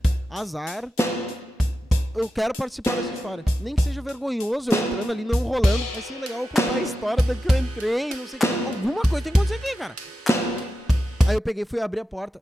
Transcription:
0.04 kick medium
0.04 closed hi-hat medium
0.36 closed hi-hat soft
0.67 closed hi-hat medium
0.97 snare medium
0.97 closed hi-hat medium
1.28 closed hi-hat soft
1.60 kick medium
1.60 closed hi-hat medium
1.91 kick medium
1.91 closed hi-hat medium
2.22 closed hi-hat soft
2.54 closed hi-hat medium
2.84 snare medium
2.84 closed hi-hat medium
3.16 closed hi-hat soft
3.47 kick medium
3.47 closed hi-hat medium
3.78 kick medium
3.78 closed hi-hat medium
4.09 closed hi-hat soft
4.40 closed hi-hat medium
4.70 snare medium
4.70 closed hi-hat medium
5.01 closed hi-hat soft
5.33 kick medium
5.33 closed hi-hat medium
5.64 kick loud
5.64 crash medium
5.94 ride soft
6.26 ride medium
6.56 snare loud
6.56 clap medium
6.56 ride medium
6.87 ride soft
7.18 kick medium
7.18 ride medium
7.49 kick loud
7.49 ride medium
7.80 ride soft
8.11 ride medium
8.41 snare loud
8.41 clap medium
8.41 ride medium
8.72 ride soft
9.04 kick medium
9.04 ride medium
9.35 kick loud
9.35 ride medium
9.66 ride soft
9.97 ride medium
10.27 snare loud
10.27 clap medium
10.27 ride medium
10.58 ride soft
10.90 kick medium
10.90 ride medium
11.21 kick loud
11.21 ride medium

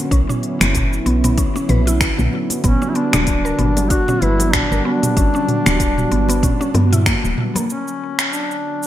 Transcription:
0.00 7.65 D3 medium
0.00 7.65 F#3 medium
0.00 7.65 B3 medium
0.00 2.60 C#4 medium
0.11 0.24 B1 medium
0.11 0.28 C#4 medium
0.11 2.62 E4 medium
0.11 kick loud
0.11 open hi-hat medium
0.11 cabasa soft
0.29 0.42 C#4 medium
0.29 mid tom medium
0.29 muted conga soft
0.29 cabasa soft
0.43 open hi-hat soft
0.60 0.99 F#1 loud
0.60 finger snap medium
0.60 open hi-hat soft
0.60 muted conga medium
0.60 high conga medium
0.60 low conga medium
0.60 cabasa medium
0.74 kick medium
0.74 mid tom medium
0.74 open hi-hat medium
0.74 cabasa medium
0.93 cabasa soft
1.06 1.47 B1 medium
1.06 1.23 B3 medium
1.06 open hi-hat soft
1.24 1.36 B3 medium
1.24 mid tom medium
1.24 open hi-hat soft
1.24 muted conga medium
1.24 cabasa medium
1.38 1.54 C#4 medium
1.38 kick medium
1.38 open hi-hat medium
1.38 cabasa medium
1.56 1.69 C#4 medium
1.56 muted conga medium
1.56 cabasa soft
1.69 2.10 B1 medium
1.69 1.86 B4 medium
1.69 mid tom medium
1.69 open hi-hat soft
1.69 high conga medium
1.69 low conga medium
1.87 2.48 E4 medium
1.87 open hi-hat soft
1.87 cabasa medium
2.01 finger snap medium
2.01 kick loud
2.01 open hi-hat soft
2.01 cabasa soft
2.18 2.28 B1 loud
2.18 mid tom medium
2.18 high conga medium
2.18 cabasa soft
2.33 high conga medium
2.50 open hi-hat soft
2.50 high conga medium
2.50 cabasa medium
2.63 2.77 G1 medium
2.63 7.65 G3 medium
2.63 2.74 B3 medium
2.63 2.91 C#4 medium
2.63 7.65 F#4 medium
2.63 kick medium
2.63 mid tom medium
2.63 open hi-hat medium
2.63 cabasa medium
2.82 2.95 C#4 medium
2.82 muted conga soft
2.82 cabasa soft
2.89 2.97 E4 medium
2.95 3.12 B3 medium
2.95 3.92 D4 medium
2.95 open hi-hat soft
3.13 3.52 D1 loud
3.13 3.26 D4 loud
3.13 finger snap medium
3.13 mid tom medium
3.13 open hi-hat soft
3.13 muted conga medium
3.13 high conga medium
3.13 low conga medium
3.13 cabasa medium
3.27 kick medium
3.27 open hi-hat medium
3.27 cabasa medium
3.45 3.53 A#4 medium
3.45 cabasa soft
3.59 4.00 G1 medium
3.59 3.76 B3 medium
3.59 mid tom medium
3.59 open hi-hat soft
3.77 open hi-hat soft
3.77 muted conga medium
3.77 cabasa medium
3.90 4.07 D4 medium
3.90 4.23 F#4 loud
3.90 kick medium
3.90 open hi-hat medium
3.90 cabasa medium
4.08 4.21 C#4 medium
4.08 mid tom medium
4.08 muted conga medium
4.08 high conga medium
4.08 cabasa soft
4.21 4.63 G1 medium
4.21 4.55 E4 loud
4.21 4.39 B4 medium
4.21 open hi-hat soft
4.21 high conga medium
4.40 open hi-hat soft
4.40 high conga medium
4.40 low conga medium
4.40 cabasa medium
4.53 4.84 D4 loud
4.53 finger snap medium
4.53 kick medium
4.53 mid tom medium
4.53 open hi-hat soft
4.53 cabasa soft
4.71 4.81 G1 loud
4.71 4.79 A#4 medium
4.71 cabasa soft
4.85 5.02 B3 medium
4.85 7.02 D4 loud
5.03 mid tom medium
5.03 open hi-hat soft
5.03 high conga medium
5.03 cabasa medium
5.17 5.29 G1 loud
5.17 5.33 C#4 medium
5.17 kick loud
5.17 open hi-hat medium
5.17 cabasa medium
5.34 5.47 C#4 medium
5.34 muted conga soft
5.34 cabasa soft
5.48 mid tom medium
5.48 open hi-hat soft
5.66 6.05 D1 loud
5.66 finger snap medium
5.66 open hi-hat soft
5.66 muted conga medium
5.66 high conga medium
5.66 low conga medium
5.66 cabasa medium
5.80 kick medium
5.80 open hi-hat medium
5.80 cabasa medium
5.98 mid tom medium
5.98 cabasa soft
6.12 6.52 G1 medium
6.12 6.28 B3 medium
6.12 open hi-hat soft
6.29 6.42 B3 medium
6.29 open hi-hat soft
6.29 muted conga medium
6.29 cabasa medium
6.43 6.59 C#4 medium
6.43 kick loud
6.43 mid tom medium
6.43 open hi-hat medium
6.43 cabasa medium
6.61 6.74 C#4 medium
6.61 muted conga medium
6.61 cabasa soft
6.74 7.15 G2 loud
6.74 6.91 B3 medium
6.74 open hi-hat soft
6.74 high conga medium
6.74 low conga medium
6.93 7.05 E4 medium
6.93 mid tom medium
6.93 open hi-hat soft
6.93 cabasa medium
7.06 7.23 A#3 medium
7.06 finger snap medium
7.06 kick medium
7.06 open hi-hat medium
7.06 cabasa soft
7.24 7.33 D1 medium
7.24 high conga medium
7.24 cabasa soft
7.38 mid tom medium
7.55 7.68 A#3 medium
7.55 open hi-hat soft
7.55 high conga medium
7.55 low conga medium
7.55 cabasa medium
7.69 8.86 D3 medium
7.69 8.86 F#3 medium
7.69 8.86 B3 medium
7.69 8.34 C#4 medium
7.69 8.86 F#4 medium
7.69 8.86 C#5 medium
7.69 cabasa soft
7.88 cabasa soft
8.19 finger snap medium
8.19 cabasa medium
8.33 8.86 D4 medium
8.33 cabasa soft
8.51 cabasa soft
8.83 cabasa medium

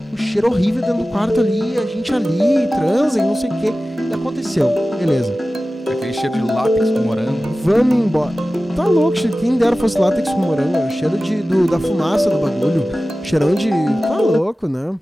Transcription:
0.19 0.51 A3 medium
0.51 0.83 B4 medium
0.66 0.98 F3 medium
0.83 1.30 E5 medium
0.98 1.46 F4 medium
1.13 1.45 F3 medium
1.30 1.77 A4 medium
1.61 1.93 G3 medium
1.78 2.09 G3 medium
1.78 2.24 B4 medium
2.08 2.40 D4 medium
2.08 2.56 G4 medium
2.25 2.56 G3 medium
2.25 2.72 B4 medium
2.40 2.72 D5 medium
2.56 2.88 C4 medium
2.72 3.04 C4 medium
2.72 3.19 G5 medium
2.88 3.35 C5 medium
2.88 3.35 D5 medium
3.03 3.35 C4 medium
3.19 3.51 C4 medium
3.19 3.66 E5 medium
3.35 3.82 E5 medium
3.50 3.82 E3 medium
3.67 3.98 E3 medium
3.67 4.12 G4 medium
3.98 4.29 B3 medium
3.98 4.45 E4 medium
4.13 4.45 E3 medium
4.13 4.61 G4 medium
4.45 4.77 G3 medium
4.61 4.92 G3 medium
4.61 5.08 D5 medium
4.76 5.24 G4 medium
4.76 5.24 A4 medium
4.92 5.24 G3 medium
5.08 5.40 G3 medium
5.08 5.55 B4 medium
5.24 5.71 B4 medium
5.39 5.71 C4 medium
5.55 5.87 C4 medium
5.55 6.01 E5 medium
5.86 6.18 G4 medium
5.86 6.34 C5 medium
6.02 6.34 C4 medium
6.02 6.49 E5 medium
6.17 6.49 G5 medium
6.33 6.65 A3 medium
6.49 6.81 A3 medium
6.49 6.96 E5 medium
6.65 7.12 A4 medium
6.65 7.12 B4 medium
6.80 7.12 A3 medium
6.96 7.28 A3 medium
6.96 7.43 C5 medium
7.12 7.59 C5 medium
7.27 7.59 D3 medium
7.44 7.75 D3 medium
7.44 7.90 F4 medium
7.75 8.07 A3 medium
7.75 8.22 D4 medium
7.91 8.22 D3 medium
7.91 8.38 F4 medium
8.22 8.54 F3 medium
8.38 8.70 F3 medium
8.38 8.85 C5 medium
8.54 9.01 F4 medium
8.54 9.01 G4 medium
8.70 9.01 F3 medium
8.86 9.17 F3 medium
8.86 9.33 A4 medium
9.01 9.48 A4 medium
9.17 9.48 G3 medium
9.33 9.64 G3 medium
9.33 9.79 B4 medium
9.64 9.95 D4 medium
9.64 10.11 G4 medium
9.80 10.11 G3 medium
9.80 10.27 B4 medium
9.95 10.27 D5 medium
10.11 10.42 C4 medium
10.27 10.58 C4 medium
10.27 10.74 G5 medium
10.43 10.90 C5 medium
10.43 10.90 D5 medium
10.58 10.90 C4 medium
10.74 11.06 C4 medium
10.74 11.21 E5 medium
10.90 11.37 E5 medium
11.05 11.36 E3 medium
11.21 11.52 E3 medium
11.21 11.67 G4 medium
11.52 11.83 B3 medium
11.52 12.00 E4 medium
11.68 11.99 E3 medium
11.68 12.15 G4 medium
11.84 12.15 B4 medium
11.99 12.31 G3 medium
12.15 12.47 G3 medium
12.15 12.62 D5 medium
12.31 12.78 G4 medium
12.31 12.78 A4 medium
12.46 12.78 G3 medium
12.62 12.94 G3 medium
12.62 13.09 B4 medium
12.79 13.25 B4 medium
12.94 13.25 C4 medium
13.10 13.41 C4 medium
13.10 13.56 E5 medium
13.41 13.72 G4 medium
13.41 13.88 C5 medium
13.57 13.88 C4 medium
13.57 14.04 E5 medium
13.72 14.03 G5 medium
13.87 14.19 A3 medium
14.03 14.35 A3 medium
14.03 14.41 E5 medium
14.19 14.41 A4 medium
14.19 14.41 B4 medium
14.34 14.41 A3 medium

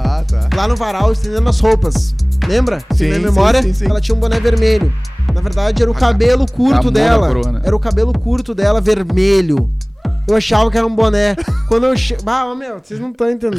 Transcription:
0.00 0.11 G1 medium
0.05 kick loud
0.18 cabasa soft
0.29 0.58 C2 loud
0.29 closed hi-hat medium
0.42 cabasa soft
0.52 kick loud
0.52 clap medium
0.65 0.73 C2 loud
0.76 closed hi-hat medium
0.89 cabasa soft
1.00 1.08 C2 loud
1.00 kick loud
1.13 cabasa soft
1.24 closed hi-hat medium
1.37 1.66 C2 loud
1.37 cabasa soft
1.48 kick loud
1.61 cabasa soft
1.71 2.01 G1 loud
1.71 closed hi-hat medium
1.84 cabasa soft
1.95 kick loud
2.08 cabasa soft
2.19 2.49 C2 loud
2.19 closed hi-hat medium
2.32 cabasa soft
2.43 kick loud
2.43 clap medium
2.56 2.63 C2 loud
2.67 closed hi-hat medium
2.79 cabasa soft
2.90 2.98 C2 loud
2.90 kick loud
3.03 cabasa soft
3.14 closed hi-hat medium
3.27 3.56 C2 loud
3.27 cabasa medium
3.38 kick loud
3.51 cabasa soft
3.62 3.92 G1 loud
3.62 closed hi-hat medium
3.75 cabasa medium
3.86 kick loud
3.99 cabasa soft
4.10 4.39 A#1 medium
4.10 closed hi-hat medium
4.22 cabasa medium
4.33 kick loud
4.33 clap medium
4.46 4.75 C2 loud
4.46 cabasa soft
4.57 closed hi-hat medium
4.70 cabasa soft
4.81 4.89 C2 medium
4.81 kick loud
5.05 closed hi-hat medium
5.18 5.47 C2 loud
5.29 kick loud
5.52 5.82 G1 medium
5.52 closed hi-hat medium
5.76 kick loud
6.00 6.30 C2 loud
6.00 closed hi-hat medium
6.24 kick loud
6.37 6.44 C2 loud
6.48 closed hi-hat medium
6.71 6.79 C2 loud
6.71 kick loud
6.95 closed hi-hat medium
7.08 7.37 C2 loud
7.19 kick loud
7.43 7.73 G1 medium
7.43 closed hi-hat medium
7.67 kick loud
7.91 8.20 C2 loud
7.91 closed hi-hat medium
8.14 kick loud
8.27 8.35 C2 loud
8.38 closed hi-hat medium
8.62 kick loud
8.86 closed hi-hat medium
9.10 kick loud
9.34 closed hi-hat medium
9.57 kick loud
9.81 closed hi-hat medium
10.05 kick loud
10.29 closed hi-hat medium
10.52 kick loud
10.76 closed hi-hat medium
11.00 kick loud
11.24 closed hi-hat medium
11.48 kick loud
11.72 closed hi-hat medium
11.95 kick loud
12.19 closed hi-hat medium

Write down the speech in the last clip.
ah, tá. Lá no varal, estendendo as roupas. Lembra? Se Sim, minha memória, sim, sim. ela tinha um boné vermelho. Na verdade, era o cabelo curto dela. Corona. Era o cabelo curto dela vermelho. Eu achava que era um boné. Quando eu che... Ah, meu, vocês não estão entendendo.